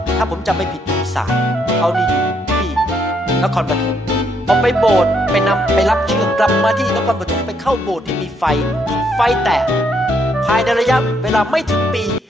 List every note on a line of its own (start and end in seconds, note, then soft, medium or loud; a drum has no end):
0.06 0.46 D2 medium
0.06 0.19 C#3 medium
0.06 0.19 E3 medium
0.06 0.20 F#3 medium
0.06 0.19 A#3 medium
0.06 0.20 C#4 medium
0.06 0.20 E4 medium
0.06 0.20 F#4 medium
0.06 0.20 A#4 medium
0.47 0.71 E2 medium
0.47 0.69 C#3 medium
0.47 0.69 E3 medium
0.47 0.70 F#3 medium
0.47 0.69 A#3 medium
0.47 0.69 C#4 medium
0.47 0.70 E4 medium
0.47 0.70 F#4 medium
0.47 0.71 A#4 medium
0.72 muted upright bass stroke soft
0.86 1.26 F#2 medium
0.86 0.99 C#3 medium
0.86 0.99 E3 medium
0.86 1.00 F#3 medium
0.86 0.99 A#3 medium
0.86 1.00 C#4 medium
0.86 1.00 E4 medium
0.86 1.00 F#4 medium
0.86 1.00 A#4 medium
1.27 1.65 B2 medium
1.27 1.50 B2 medium
1.27 1.50 F#3 medium
1.27 1.50 A3 medium
1.27 1.50 D4 medium
1.27 1.50 F#4 medium
1.27 1.50 B4 medium
1.27 1.56 F#5 medium
1.55 1.94 E5 medium
1.66 2.06 A2 medium
1.66 1.79 B2 medium
1.66 1.80 F#3 medium
1.66 1.79 A3 medium
1.66 1.80 D4 medium
1.66 1.80 F#4 medium
1.66 1.80 B4 medium
1.95 2.31 F#5 medium
2.07 2.47 F#2 medium
2.07 2.29 B2 medium
2.07 2.30 F#3 medium
2.07 2.30 A3 medium
2.07 2.30 D4 medium
2.07 2.30 F#4 medium
2.07 2.30 B4 medium
2.47 2.85 D2 medium
2.47 2.60 B2 medium
2.47 2.60 F#3 medium
2.47 2.60 A3 loud
2.47 2.60 D4 medium
2.47 2.60 F#4 medium
2.47 2.60 B4 medium
2.47 2.62 D5 medium
2.77 2.83 A5 loud
2.86 3.26 F2 medium
2.86 3.09 F3 medium
2.86 3.09 C4 medium
2.86 3.10 D#4 medium
2.86 3.10 A4 medium
2.92 3.51 F5 medium
3.26 3.66 C2 medium
3.26 3.39 F3 medium
3.26 3.40 C4 medium
3.26 3.40 D#4 medium
3.26 3.40 A4 medium
3.67 4.06 A1 medium
3.67 3.90 F3 medium
3.67 3.90 C4 medium
3.67 3.90 D#4 medium
3.67 3.90 A4 medium
4.07 4.47 G1 medium
4.07 4.20 F3 medium
4.07 4.20 C4 medium
4.07 4.20 D#4 medium
4.07 4.20 A4 loud
4.47 4.87 E1 medium
4.47 4.69 E3 medium
4.47 4.69 G3 medium
4.47 4.69 B3 medium
4.47 4.70 D4 medium
4.47 4.70 E4 medium
4.47 4.70 G4 medium
4.47 4.70 B4 medium
4.47 4.60 F#5 loud
4.75 5.16 E5 loud
4.87 5.27 G1 medium
4.87 4.99 E3 medium
4.87 5.00 G3 medium
4.87 5.00 B3 medium
4.87 5.00 D4 medium
4.87 5.00 E4 medium
4.87 5.00 G4 medium
4.87 5.00 B4 medium
5.14 5.29 F#5 medium
5.27 5.67 B1 medium
5.27 5.49 E3 medium
5.27 5.50 G3 medium
5.27 5.50 B3 medium
5.27 5.50 D4 medium
5.27 5.50 E4 medium
5.27 5.50 G4 medium
5.27 5.50 B4 medium
5.27 5.54 D5 medium
5.52 5.67 F#5 medium
5.66 6.07 D2 medium
5.66 5.79 E3 medium
5.66 5.79 G3 medium
5.66 5.80 B3 medium
5.66 5.80 D4 medium
5.66 5.80 E4 medium
5.66 5.80 G4 medium
5.66 5.80 B4 medium
5.66 5.93 E5 medium
5.91 6.07 D5 medium
6.07 6.31 A2 medium
6.07 6.30 E3 medium
6.07 6.30 G3 medium
6.07 6.30 C#4 medium
6.07 6.30 E4 medium
6.07 6.31 A4 medium
6.07 7.24 C#5 medium
6.32 muted upright bass stroke soft
6.46 6.86 G2 medium
6.46 6.59 E3 medium
6.46 6.60 G3 medium
6.46 6.60 C#4 medium
6.46 6.60 E4 medium
6.46 6.60 A4 medium
6.87 7.26 F#2 medium
6.87 7.10 E3 medium
6.87 7.10 G3 medium
6.87 7.10 C#4 medium
6.87 7.10 E4 medium
6.87 7.10 A4 medium
7.27 7.66 E2 medium
7.27 7.39 E3 medium
7.27 7.40 G3 medium
7.27 7.40 C#4 medium
7.27 7.40 E4 medium
7.27 7.40 A4 loud
7.66 8.06 D2 medium
7.66 7.90 D3 medium
7.66 7.90 F#3 medium
7.66 7.90 A3 medium
7.66 7.90 C#4 medium
7.66 7.90 F#4 medium
8.06 8.31 C#2 medium
8.06 8.19 D3 medium
8.06 8.19 F#3 medium
8.06 8.20 A3 medium
8.06 8.19 C#4 medium
8.06 8.20 F#4 medium
8.31 muted upright bass stroke soft
8.46 8.85 B1 medium
8.46 8.69 D3 medium
8.46 8.70 F#3 medium
8.46 8.70 A3 medium
8.46 8.70 C#4 medium
8.46 8.70 F#4 medium
8.46 8.63 A4 medium
8.62 8.75 C#5 medium
8.74 8.88 E5 medium
8.86 9.26 A1 medium
8.86 8.99 D3 medium
8.86 9.00 F#3 medium
8.86 9.00 A3 medium
8.86 9.00 C#4 medium
8.86 9.00 F#4 medium
8.86 9.14 A5 medium
9.12 9.29 G5 medium
9.27 9.66 C#2 medium
9.27 9.49 C#3 medium
9.27 9.49 E3 medium
9.27 9.50 B3 medium
9.27 9.50 C#4 medium
9.27 9.50 G4 medium
9.27 9.54 F#5 medium
9.52 9.69 E5 medium
9.67 10.07 B1 medium
9.67 9.79 C#3 medium
9.67 9.79 E3 medium
9.67 9.80 B3 medium
9.67 9.80 C#4 medium
9.67 9.80 G4 medium
9.67 9.94 D#5 medium
9.93 10.11 F#5 medium
10.07 10.47 C2 medium
10.07 10.29 C3 medium
10.07 10.30 G3 medium
10.07 10.30 A#3 medium
10.07 10.30 E4 medium
10.07 10.30 G4 medium
10.07 10.33 E5 medium
10.34 10.51 D5 medium
10.48 10.71 A1 medium
10.48 10.60 C3 medium
10.48 10.60 G3 medium
10.48 10.60 A#3 medium
10.48 10.60 E4 medium
10.48 10.60 G4 medium
10.48 10.76 C5 medium
10.73 10.91 B4 medium
10.73 muted upright bass stroke soft
10.87 11.26 B1 medium
10.87 11.10 B2 medium
10.87 11.10 F#3 medium
10.87 11.10 A3 medium
10.87 11.10 D4 medium
10.87 11.10 F#4 medium
10.87 11.29 A4 medium
11.27 11.66 D2 medium
11.27 11.39 B2 medium
11.27 11.40 F#3 medium
11.27 11.40 A3 medium
11.27 11.40 D4 medium
11.27 11.40 F#4 medium
11.67 12.06 F#2 medium
11.67 11.89 B2 medium
11.67 11.90 F#3 medium
11.67 11.90 A3 medium
11.67 11.90 D4 medium
11.67 11.90 F#4 medium
11.67 11.95 D5 medium
11.94 12.18 A4 medium
12.06 12.18 F#2 medium
12.06 12.18 B2 medium
12.06 12.18 F#3 medium
12.06 12.18 A3 medium
12.06 12.18 D4 medium
12.06 12.18 F#4 medium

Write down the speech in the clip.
ถ้าผมจำไม่ผิดอยู่อีสานเขานี่อยู่ที่นครปฐมพอไปโบสถ์ไปนำไปรับเชื่อกลับมาที่นครปฐมไปเข้าโบสถ์ที่มีไฟถูกไฟแตะภายในระยะเวลาไม่ถึงปี